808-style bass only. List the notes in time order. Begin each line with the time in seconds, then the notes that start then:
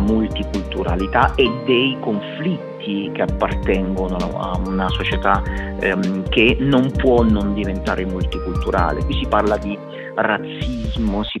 Already playing: C2
0.19 A#1
0.31 C2
0.88 C2
1.23 C2
3.29 G1
3.52 G1
3.97 G1
4.32 D3
4.43 G1
4.54 G1
4.77 A#1
4.89 G2
5.12 G1
5.35 G1
5.57 D2
5.75 G1
6.26 G1
6.49 G1
6.95 C2
7.18 C2
7.29 C2
7.52 A#1
7.64 C2
8.21 C2
8.55 C2
8.78 C2
9.01 C2
9.13 C2
10.61 G1
10.84 G1